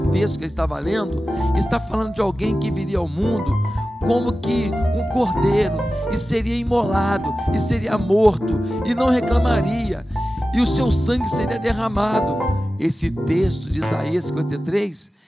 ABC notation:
X:1
M:4/4
L:1/8
Q:"Swing" 1/4=227
K:Gm
V:1 name="Grand piano"
z8 | z g a g f2 =e z | z8 | z =b c' b a2 g z |
z3 f e f g a | b g e c d [AB] z2 | z4 b g a g- | g z6 z |
z A c f =e f (3e d e | f2 z2 a2 g2- | g z3 a2 g2- | g z2 [Adfa]2 [cgac'] z2 |
z8 | z8 |]
V:2 name="Grand piano"
[C,D,F,G,=B,CD=E]2 z4 [F,B,EG]2- | [F,=B,=EG] [A,DEF]3 z4 | z2 [D,G,C=E]3 z3 | [C,F,=B,D] z4 z [=E,A,DF]2 |
z [E,A,DG]3 z4 | [D,G,CF] z6 z | z3 [C,F,B,E]3 z2 | [C,F,B,E] z2 [B,,E,A,D] z3 [A,D=EF]- |
[A,D=EF]2 z3 [=E,A,DF]2 [D,G,CE] | z8 | [D,G,C=E]3 z2 [C,F,=B,D] z2 | z3 [C,F,=B,D]3 z2 |
z3 [D,G,CFB]3 z2 | z3 [D,G,CFB]3 z2 |]
V:3 name="Upright bass" clef=bass
G,,2 D,,2 C,, z =E,,2 | D,,2 C,,2 A,,,2 =B,,,2 | C,,2 D,,2 =E,,2 F,,2 | G,,2 _A,,2 =A,,2 G,,2 |
F,,2 D,,2 E,,2 (3C,, B,,, F,,, | B,,,2 A,,,2 G,,,2 B,,,2 | C,,2 G,,2 F,,2 E,,2 | F,,2 G,, z A,,2 B,,2 |
G,,2 =E,,2 F,,2 D,,2 | C,,2 G,,,2 A,,,2 =B,,,2 | C,,2 =E,,2 F,,2 A,,2 | C,2 =B,,2 A,,2 G,,2 |
z2 B,,3 A,,2 G,, | A,,2 z6 |]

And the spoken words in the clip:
texto que ele estava lendo, está falando de alguém que viria ao mundo como que um cordeiro, e seria imolado, e seria morto, e não reclamaria, e o seu sangue seria derramado. Esse texto de Isaías 53